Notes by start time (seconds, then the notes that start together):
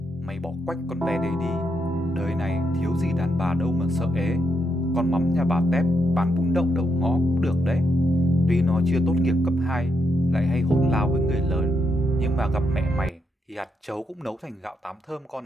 Already playing: F2 C3
1.01 E4
10.71 C3
11.96 F2 C3
12.72 C5